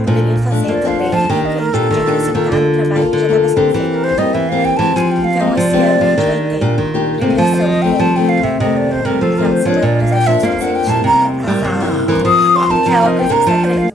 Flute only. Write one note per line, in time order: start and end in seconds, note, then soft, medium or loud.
0.69 0.88 D5 medium
0.87 1.01 F5 medium
1.00 1.15 F#5 medium
1.14 1.32 A5 loud
1.30 1.47 G5 medium
1.45 1.60 D#5 medium
1.59 1.75 A#4 medium
1.73 2.66 A4 medium
3.90 4.05 A#4 medium
4.04 4.20 C5 loud
4.18 4.35 D#5 medium
4.34 4.51 E5 medium
4.49 4.66 F5 medium
4.65 4.78 G5 loud
4.77 4.97 A5 loud
4.96 5.13 G#5 medium
5.11 5.26 G5 medium
5.24 5.42 F5 loud
5.40 5.57 D#5 medium
5.56 6.78 D5 medium
7.39 7.55 A5 loud
7.54 7.68 C5 medium
7.67 7.84 D#5 loud
7.82 8.02 G5 loud
8.00 8.18 A5 loud
8.16 8.30 G5 medium
8.29 8.45 F5 loud
8.44 8.62 E5 medium
8.60 8.78 D#5 medium
8.77 8.93 D5 medium
8.91 9.07 C5 medium
9.05 9.24 A#4 medium
9.23 9.39 A4 medium
9.38 9.53 A#4 medium
9.52 9.67 C5 medium
9.66 9.85 C#5 medium
9.83 10.02 D5 medium
10.01 10.14 F5 medium
10.13 10.28 G5 loud
10.27 10.46 E5 medium
10.45 10.63 F5 medium
10.61 10.77 F#5 medium
10.75 10.91 G5 loud
10.90 11.04 A5 medium
11.06 11.24 A#5 loud
12.27 12.58 D#6 loud
12.56 12.72 C6 loud
12.71 12.90 A5 loud
12.88 13.07 A#5 loud
13.06 13.21 D#5 medium
13.19 13.34 G5 loud
13.32 13.50 A#5 loud
13.48 13.66 A5 medium
13.64 13.79 C5 medium
13.78 13.90 F5 loud